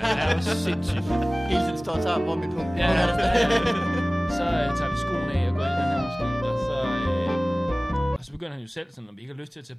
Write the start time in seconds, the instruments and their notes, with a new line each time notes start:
Already playing: upright bass A#1, nylon-string guitar A#2 F3 A3 D4, grand piano A#3 D4 A4 F5
0.24 upright bass F2, nylon-string guitar F2
0.46 nylon-string guitar F3 A3 D4
0.88 upright bass G2
1.06 upright bass C2, nylon-string guitar C3 A#3 F4, grand piano D#4 A#4 D5
1.10 nylon-string guitar D#4, grand piano F5
1.32 harmonica G5
1.52 upright bass D#2, nylon-string guitar A#3 D#4 F4, harmonica F5
1.94 upright bass F2, nylon-string guitar F3 A3 D#4 F#4, grand piano A4 D#5
1.98 grand piano F#5
2.15 nylon-string guitar A3 D#4 F#4
2.37 grand piano A5
2.58 upright bass F2, nylon-string guitar G3 C4 D4, grand piano F5
2.77 upright bass A#1, nylon-string guitar A#2, grand piano D4 A#4 C5
2.82 harmonica C#5, grand piano G5
3.04 harmonica C5 D5 F5
3.21 upright bass A#1
3.43 nylon-string guitar G3 C4 D4, harmonica D5
3.64 upright bass F2, nylon-string guitar F3
3.86 nylon-string guitar G3 C4 D4
4.10 harmonica D5
4.28 upright bass A#1, nylon-string guitar G3 C4 D4, harmonica F5
4.49 upright bass A#1, nylon-string guitar A#2 G3 C4 D4
4.72 harmonica D5
4.92 upright bass A#1
5.14 nylon-string guitar G3 C4 D4
5.34 upright bass F2, nylon-string guitar F3
5.55 grand piano D5, harmonica F5
5.77 nylon-string guitar G3 C4 D4, grand piano F5
5.98 upright bass A#1, grand piano G5
6.03 harmonica D#5
6.19 upright bass A#1, nylon-string guitar A#2 G3 C4 D4, harmonica D5
6.42 harmonica C5
6.62 upright bass A#1
6.83 nylon-string guitar G3 C4 D4, harmonica D5
7.05 upright bass F2, nylon-string guitar F3, harmonica C5
7.26 nylon-string guitar G3 C4 D4, harmonica G4 A4 C5
7.68 upright bass A#1, nylon-string guitar F3 B3 D#4, harmonica D5
7.89 upright bass C#2, nylon-string guitar C#3, harmonica B4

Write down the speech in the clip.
Det er jo sindssygt. Hele tiden står så, hvor er min punkt? Min Ja, punkt er der stadig. ja, ja. Så øh, tager vi skoene af og går ind i den her moské, og så, øh, og så begynder han jo selv sådan, om vi ikke har lyst til at tage